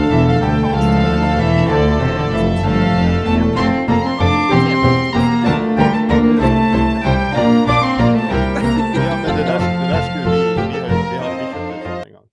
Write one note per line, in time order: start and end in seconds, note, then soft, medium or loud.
0.00 0.10 D2 medium
0.00 0.11 D2 medium
0.00 0.72 A3 medium
0.00 0.70 D4 medium
0.00 0.71 A4 soft
0.00 0.72 A4 medium
0.00 0.11 F5 medium
0.10 0.41 E1 medium
0.10 0.42 E2 medium
0.10 0.40 E2 medium
0.10 0.26 E3 medium
0.10 0.27 E5 medium
0.26 0.33 F3 medium
0.26 0.43 F5 medium
0.42 0.73 D2 medium
0.42 0.71 D2 medium
0.42 0.50 G3 medium
0.42 0.74 G5 medium
0.69 1.63 A3 medium
0.69 1.64 E4 medium
0.69 1.65 A4 medium
0.73 1.04 C#2 medium
0.73 1.05 C#2 medium
0.73 1.36 F3 medium
0.73 1.67 A3 medium
0.73 1.67 A4 medium
0.73 1.38 F5 loud
1.05 1.37 D2 medium
1.05 1.34 D2 medium
1.37 1.68 E1 medium
1.37 1.69 E2 medium
1.37 1.66 E2 medium
1.37 1.71 E3 medium
1.37 1.69 E5 medium
1.65 1.99 D2 medium
1.65 1.97 A3 medium
1.65 3.52 F4 medium
1.65 3.52 A4 medium
1.65 2.61 A4 medium
1.65 1.99 D5 medium
1.69 1.97 D2 medium
1.69 2.00 D3 medium
1.69 2.61 A3 medium
2.00 2.31 E1 medium
2.00 2.31 E2 medium
2.00 2.29 E2 medium
2.00 2.15 C3 medium
2.00 2.16 C5 medium
2.16 2.31 D3 medium
2.16 2.32 D5 medium
2.31 2.62 F1 medium
2.31 2.62 F2 medium
2.31 2.60 F2 medium
2.31 2.40 E3 medium
2.31 2.63 E5 medium
2.63 2.93 G1 medium
2.63 2.91 G2 medium
2.63 2.94 G2 medium
2.63 3.25 F3 medium
2.63 3.55 A3 medium
2.63 3.55 A4 medium
2.63 3.26 F5 loud
2.94 3.25 F1 medium
2.94 3.22 F2 medium
2.94 3.25 F2 medium
3.25 3.56 E1 medium
3.25 3.56 E2 medium
3.25 3.54 E2 medium
3.25 3.56 A3 medium
3.25 3.33 A5 loud
3.53 4.46 A3 medium
3.53 3.65 A3 medium
3.53 3.88 C4 loud
3.53 4.47 F4 medium
3.53 4.48 A4 medium
3.53 3.65 C6 loud
3.57 3.65 F1 medium
3.57 3.65 F2 medium
3.57 3.85 F2 medium
3.57 3.65 A4 medium
3.88 3.97 F1 medium
3.88 4.16 F2 medium
3.88 3.97 F2 medium
3.88 3.97 A3 medium
3.88 3.94 A#3 medium
3.88 3.97 A4 medium
3.88 4.04 A#5 medium
4.04 4.19 C4 medium
4.04 4.19 C6 medium
4.20 4.28 F1 medium
4.20 4.48 F2 medium
4.20 4.28 F2 medium
4.20 4.29 A3 medium
4.20 4.53 D4 loud
4.20 4.28 A4 medium
4.20 4.51 D6 loud
4.49 4.60 E1 medium
4.49 4.80 E2 medium
4.49 4.60 E2 medium
4.49 5.14 C4 loud
4.49 4.60 C4 medium
4.49 5.42 G4 medium
4.49 4.60 G4 medium
4.49 5.42 C5 medium
4.49 5.14 C6 loud
4.83 4.91 E1 medium
4.83 5.11 E2 medium
4.83 4.92 E2 medium
4.83 4.92 C4 medium
4.83 4.91 G4 medium
5.14 5.23 E1 medium
5.14 5.43 E2 medium
5.14 5.23 E2 medium
5.14 5.48 A#3 loud
5.14 5.23 C4 medium
5.14 5.23 G4 medium
5.14 5.46 A#5 loud
5.41 6.36 A#3 medium
5.41 6.36 F4 medium
5.41 6.37 D5 medium
5.46 5.55 D2 medium
5.46 5.74 D3 medium
5.46 5.55 D3 medium
5.46 5.80 A3 loud
5.46 5.55 F4 medium
5.46 5.54 A#4 medium
5.46 5.54 A5 loud
5.77 5.86 D2 medium
5.77 6.06 D3 medium
5.77 5.86 D3 medium
5.77 5.96 G3 loud
5.77 5.86 F4 medium
5.77 5.86 A#4 medium
5.77 5.93 G5 loud
5.94 6.11 A3 medium
5.94 6.00 A5 medium
6.09 6.18 D2 medium
6.09 6.37 D3 medium
6.09 6.18 D3 medium
6.09 6.41 A#3 loud
6.09 6.18 F4 medium
6.09 6.17 A#4 medium
6.09 6.17 A#5 medium
6.36 7.30 C4 medium
6.36 7.31 E4 medium
6.36 7.32 E5 medium
6.36 7.03 A5 loud
6.41 6.49 C2 medium
6.41 6.69 C3 medium
6.41 6.50 C3 medium
6.41 7.03 A3 medium
6.41 6.50 E4 medium
6.41 6.49 C5 medium
6.72 6.81 C2 medium
6.72 7.01 C3 medium
6.72 6.82 C3 medium
6.72 6.80 E4 medium
6.72 6.81 C5 medium
7.03 7.13 C2 medium
7.03 7.32 C3 medium
7.03 7.13 C3 medium
7.03 7.35 G3 medium
7.03 7.13 E4 medium
7.03 7.13 C5 medium
7.03 7.35 G5 loud
7.31 8.26 D4 medium
7.31 8.26 F4 medium
7.31 8.27 D5 medium
7.31 7.67 A#5 loud
7.35 7.45 A#1 medium
7.35 7.64 A#2 medium
7.35 7.44 A#2 medium
7.35 7.67 A#3 loud
7.35 7.44 F4 medium
7.35 7.44 D5 medium
7.67 7.76 A#1 medium
7.67 7.75 A#2 medium
7.67 7.96 A#2 medium
7.67 7.83 D4 medium
7.67 7.75 F4 medium
7.67 7.76 D5 medium
7.67 7.83 D6 loud
7.83 8.00 C4 medium
7.83 7.99 C6 medium
7.99 8.08 A#1 medium
7.99 8.07 A#2 medium
7.99 8.28 A#2 medium
7.99 8.16 A#3 medium
7.99 8.07 F4 medium
7.99 8.08 D5 medium
7.99 8.15 A#5 loud
8.15 8.30 A3 medium
8.15 8.31 A5 medium
8.27 9.22 C4 medium
8.27 9.23 E4 medium
8.27 9.24 A#4 medium
8.31 8.40 C2 medium
8.31 8.39 C3 medium
8.31 8.60 C3 medium
8.31 8.64 G3 medium
8.31 8.39 E4 medium
8.31 8.40 A#4 medium
8.31 8.63 G5 medium
8.63 8.71 C2 medium
8.63 8.71 C3 medium
8.63 8.92 C3 medium
8.63 8.80 A#3 medium
8.63 8.71 E4 medium
8.63 8.71 A#4 medium
8.63 8.79 A#5 loud
8.78 8.95 A3 medium
8.78 8.95 A5 medium
8.94 9.03 C2 medium
8.94 9.04 C3 medium
8.94 9.24 C3 medium
8.94 9.27 G3 medium
8.94 9.04 E4 medium
8.94 9.03 A#4 medium
8.94 9.27 G5 loud
9.24 11.16 C4 medium
9.24 11.17 F4 medium
9.24 9.35 F4 medium
9.24 11.17 A4 medium
9.24 10.90 F5 medium
9.28 9.36 F1 medium
9.28 9.57 F2 medium
9.28 9.36 F2 medium
9.28 10.86 F3 medium
9.28 9.36 A4 medium
9.60 9.68 F1 medium
9.60 9.69 F2 medium
9.60 9.90 F2 medium
9.60 9.68 F4 medium
9.60 9.68 A4 medium
9.93 10.01 F1 medium
9.93 10.01 F2 medium
9.93 10.22 F2 medium
9.93 10.01 F4 medium
9.93 10.01 A4 medium
10.24 10.33 F1 medium
10.24 10.54 F2 medium
10.24 10.34 F2 medium
10.24 10.32 F4 medium
10.24 10.55 A4 medium
10.57 10.65 F1 medium
10.57 10.86 F2 medium
10.57 10.66 F2 medium
10.57 10.65 F4 medium
10.57 10.64 G4 medium
10.73 10.80 A4 medium
10.89 10.98 F1 medium
10.89 11.18 F2 medium
10.89 10.98 F2 medium
10.89 10.98 F4 medium
10.89 11.21 A#4 medium
11.18 12.03 A3 soft
11.18 11.54 C4 medium
11.18 12.03 D#4 soft
11.18 12.03 F4 soft
11.18 11.51 C5 soft
11.18 11.51 A5 soft
11.22 11.30 F2 soft
11.22 11.51 F2 soft
11.22 11.52 D#5 soft
11.53 11.82 F2 soft
11.53 11.62 F2 soft
11.53 11.71 D4 medium
11.53 11.86 A4 soft
11.53 11.85 C5 soft
11.53 11.86 F5 soft
11.70 11.85 D#4 medium
11.85 12.03 F2 soft
11.85 11.94 F2 soft
11.85 11.93 F4 medium
11.85 12.03 C5 soft
11.85 12.03 D#5 soft
11.85 12.03 A5 soft